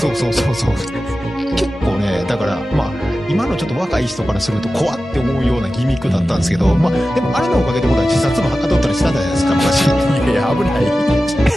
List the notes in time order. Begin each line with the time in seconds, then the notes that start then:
Already playing: C#5
0.04 A#1 F4 A#4 C#5
0.19 A#1 A#4 C5
0.34 A#1 A#4 C#5, taiko
0.49 A#1 A#4 C#5
0.63 A#1 C#4 A#4, taiko
0.78 A#1 A#4 C#5
0.93 A#1 A#4 C5
1.08 A#1 A#4, taiko
1.22 A#1 A#4 C#5
1.51 A#1 A#4 C#5, taiko
1.81 G#1 C4 G#4 A#4 D#5, taiko
2.11 G#1 A#4
2.24 G#1 G#4 A#4
2.40 G#1 A#4 C5
2.55 G#1 A#4
2.70 G#1 G#4 A#4, taiko
2.84 G#1 A#4 C5
2.99 G#1 F4 G#4 A#4, taiko
3.14 G#1 A#4 C5
3.30 G#1 A#4
3.44 G#1 G#4 A#4, taiko
3.59 G#1 A#4 C5
3.89 G#1 D#4 G#4 A#4, taiko
4.21 F#1 A#3 F#4 C#5 E5, taiko
4.51 F#1 A#4 C#5
4.66 F#1 F#4 C#5
4.82 F#1 C#5
4.97 F#1 A#4 C#5
5.13 F#1 F#4 C#5, taiko
5.26 F#1 C#5
5.42 F#1 F#4 C#5, taiko
5.57 F#1 C#5
5.72 F#1 A#4 C#5
5.87 F#1 F#4 C#5, taiko
6.03 F#1 C#5
6.33 F#1 F#4 C#5, taiko
6.63 B1 B2 D4 B4 D5, taiko
6.67 B3
6.93 B1 B2 F#4
7.08 B2 D4
7.23 B1 B2 B4, taiko mid
7.37 B2 F#4, taiko mid
7.52 B1 B2 D4, taiko
7.67 B2 B4, taiko mid
7.82 B1 B2 D4 E4 D5 E5, taiko
7.97 B2 B4
8.13 B1 B2 F#4, taiko mid
8.27 B2 D4, taiko
8.42 B1 B2 D4 B4 D5, taiko mid
8.71 B1 B2 D4, taiko
9.01 B1 B2 C#4 D4 C#5, taiko
9.31 B1 B2 F#4 E5
9.46 B2 D4
9.60 B1 B2 B4, taiko mid
9.76 B2 F#4, taiko mid
9.90 B1 B2 D4, taiko
10.04 B2 B4, taiko mid
10.20 B1 B2 B3 D4 B4 D5, taiko
10.35 B2 B4
10.50 B1 B2 F#4 C#5, taiko mid
10.64 B2 D4, taiko
10.79 B1 B2 D4 B4 D5, taiko mid
11.08 B1 B2 D4 D5, taiko
11.36 A1 A2 C#4 E4 C#5 E5, taiko
11.40 E5